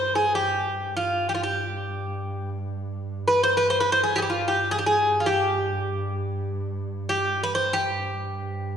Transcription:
Already playing: G2 C5
0.15 G#4
0.35 G2 G4
0.97 F4
1.29 G4
1.35 F4
1.43 G4
3.28 B4
3.43 C5
3.57 B4
3.70 C5
3.80 B4
3.92 C5
4.04 G#4
4.12 G2 G4
4.18 G#4
4.22 G4
4.30 F4
4.48 G4
4.71 G#4
4.79 G4
4.86 G#4
5.20 F4
5.26 G4
7.09 G4
7.43 B4
7.55 C5
7.73 G4
7.86 G2

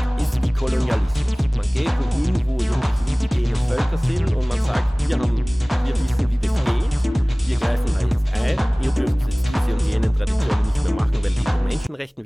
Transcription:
Already playing: B3
0.19 B1 D3, closed hi-hat, open hi-hat
0.32 B1 B2, closed hi-hat
0.43 B2, kick, closed hi-hat
0.56 snare
0.67 B1 A3, snare, closed hi-hat, open hi-hat
0.80 B2, snare, closed hi-hat
0.91 B1, kick, snare, clap, closed hi-hat
1.04 closed hi-hat
1.15 B1 D3, snare, closed hi-hat, open hi-hat
1.28 A3, closed hi-hat
1.39 C#3, kick, closed hi-hat
1.52 B2
1.62 B1, closed hi-hat, open hi-hat
1.76 B2, snare, closed hi-hat
1.87 B3, kick, snare, clap, closed hi-hat
2.00 snare
2.11 B1 D3, closed hi-hat, open hi-hat
2.24 B1 B2, closed hi-hat
2.35 B2, kick, closed hi-hat
2.48 closed hi-hat
2.59 B1 A3, snare, closed hi-hat, open hi-hat
2.72 B2, snare, clap, closed hi-hat
2.83 B1, kick, snare, clap, closed hi-hat
2.96 closed hi-hat, open hi-hat
3.07 B1 D3, closed hi-hat, open hi-hat
3.20 A3, closed hi-hat
3.31 C#3, kick, snare, closed hi-hat
3.44 B2, snare
3.54 A1, snare, closed hi-hat, open hi-hat
3.68 A2, open hi-hat
3.79 B2, kick, snare, clap, closed hi-hat
3.92 high tom
4.03 F#1 B2, closed hi-hat, open hi-hat, mid tom
4.16 B1 E3, closed hi-hat, mid tom
4.27 B2, kick, closed hi-hat
4.40 snare
4.51 B1 A3, snare, closed hi-hat, open hi-hat
4.64 B2, snare, closed hi-hat
4.75 B1, kick, snare, clap, closed hi-hat
4.88 closed hi-hat
4.99 B1 D3, closed hi-hat, open hi-hat
5.12 A3 B3 D4 F#4, closed hi-hat
5.23 C#3, kick, closed hi-hat
5.36 B2
5.47 B1, closed hi-hat, open hi-hat
5.60 B2, snare, closed hi-hat
5.70 B3, kick, snare, clap, closed hi-hat
5.84 snare
5.95 B1 D3, closed hi-hat, open hi-hat
6.08 B1 B2, closed hi-hat
6.19 B2, kick, closed hi-hat
6.32 closed hi-hat
6.43 B1 A3, closed hi-hat, open hi-hat
6.56 B2, snare, clap, closed hi-hat
6.67 B1, kick, snare, clap, closed hi-hat
6.80 closed hi-hat, open hi-hat
6.91 B1 D3, closed hi-hat, open hi-hat
7.04 A3 B3 D4 E4, closed hi-hat
7.15 C#3, kick, closed hi-hat
7.28 B2, snare
7.39 B1, open hi-hat
7.52 B2, open hi-hat
7.63 B3, kick, snare, clap, closed hi-hat
7.87 B1 D3, closed hi-hat, open hi-hat
8.00 B1 B2, closed hi-hat
8.11 B2, kick, closed hi-hat
8.25 snare
8.35 B1 A3, snare, closed hi-hat, open hi-hat
8.47 B2, snare, closed hi-hat
8.59 B1, kick, snare, clap, closed hi-hat
8.73 closed hi-hat
8.83 B1 D3, closed hi-hat, open hi-hat
8.96 A3 B3 D4 F#4, closed hi-hat
9.07 C#3, kick, closed hi-hat
9.20 B2
9.31 B1, closed hi-hat, open hi-hat
9.44 B2, snare, closed hi-hat
9.55 B3, kick, snare, clap, closed hi-hat
9.68 snare
9.79 B1 D3, closed hi-hat, open hi-hat
9.92 B1 B2, closed hi-hat
10.03 B2, kick, closed hi-hat
10.17 closed hi-hat
10.27 B1 A3, closed hi-hat, open hi-hat
10.40 B2, snare, clap, closed hi-hat
10.51 B1, kick, snare, clap, closed hi-hat
10.64 closed hi-hat, open hi-hat
10.75 B1 D3, closed hi-hat, open hi-hat
10.88 A3 B3 D4 E4, closed hi-hat
10.99 C#3, kick, closed hi-hat
11.12 B2, snare
11.23 A1, open hi-hat
11.36 B2, open hi-hat
11.47 B3, kick, snare, clap, closed hi-hat
11.70 F#1 D3, closed hi-hat, open hi-hat

